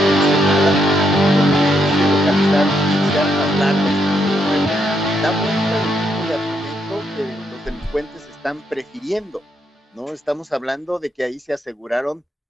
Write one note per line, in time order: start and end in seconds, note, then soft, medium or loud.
0.00 0.72 G2 medium
0.00 0.35 D3 loud
0.00 0.34 G3 loud
0.00 1.50 D4 medium
0.34 0.73 D3 medium
0.34 0.75 G3 medium
0.74 1.50 G2 medium
0.74 1.14 D3 medium
0.74 1.13 G3 medium
1.13 1.51 D3 medium
1.13 1.53 G3 medium
1.52 2.29 G2 medium
1.52 1.92 D3 medium
1.52 1.91 G3 loud
1.91 2.30 D3 medium
1.91 2.32 G3 medium
2.30 3.07 G2 medium
2.30 2.71 D3 medium
2.30 2.69 G3 medium
2.69 3.08 D3 medium
2.69 3.09 G3 medium
3.09 3.86 G2 medium
3.09 3.49 D3 medium
3.09 3.46 G3 loud
3.48 3.87 D3 medium
3.48 3.88 G3 medium
3.87 4.63 G2 medium
3.87 4.27 D3 medium
3.87 4.26 G3 loud
4.27 4.64 D3 medium
4.27 4.63 G3 medium
4.66 5.43 A2 medium
4.66 5.07 E3 loud
4.66 5.05 A3 loud
5.05 5.45 E3 medium
5.05 5.46 A3 medium
5.44 6.22 A2 medium
5.44 5.84 E3 medium
5.44 5.83 A3 medium
5.83 6.23 E3 medium
5.83 6.24 A3 medium
6.23 7.00 A2 medium
6.23 6.63 E3 medium
6.23 6.61 A3 loud
6.62 7.01 E3 medium
6.62 7.02 A3 medium
7.01 7.77 A2 medium
7.01 7.41 E3 medium
7.01 7.39 A3 medium
7.39 7.79 E3 medium
7.39 7.79 A3 medium
7.78 8.55 D3 medium
7.78 8.19 A3 loud
7.78 8.17 D4 loud
8.18 8.57 A3 medium
8.18 8.58 D4 medium
8.57 9.34 D3 medium
8.57 8.97 A3 medium
8.57 8.95 D4 medium
8.96 9.36 A3 medium
8.96 9.36 D4 medium
9.36 10.13 D3 medium
9.36 9.76 A3 medium
9.36 9.74 D4 medium
9.75 10.14 A3 medium
9.75 10.15 D4 medium
10.15 10.91 D3 medium
10.15 10.54 A3 medium
10.15 10.52 D4 medium
10.53 10.92 A3 medium
10.53 10.91 D4 medium